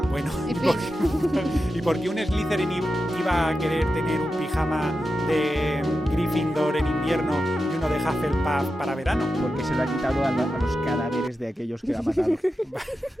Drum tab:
SD |-oo-ooooo-oo-ooooo|--o-ooooo-o---o-o-|--o-ooooo-o---o-o-|--o-ooooo-o---o-o-|
BD |o-------o---o-----|o-------o---o-----|o-------o---o-----|o-------o---o-----|

SD |-oo-ooooooo---o-oo|
BD |o-------o---o-----|